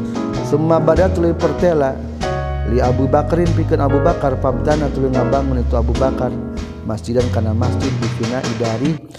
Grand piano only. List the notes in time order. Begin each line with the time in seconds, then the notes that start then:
Already playing: E3 G#3 A#3 C#4 E4 F#4 A#4
0.15 G#3 C#4 E4 G#4
0.37 A3 D#4 F#4 A4
0.77 D#3 F#3 A3 C#4
1.41 B3 D#4 F#4 B4
2.23 F#4 C#5 D#5 F#5
2.85 D#4 D#5
3.89 C#4 G#4 A#4 C#5
4.09 D#4 D#5
4.51 E3 G#3 A#3 C#4
5.14 E3 G#3 A#3 D#4 E4 A#4 C#5 E5
5.95 G#3 A#3 C#4 E4
7.62 D#3 F#3 A3 C#4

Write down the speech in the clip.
Semua badat pertela li Abu Bakrin pikeun Abu Bakar pabdana tuluy ngabangun itu Abu Bakar. Masjidan kana masjid bifina idari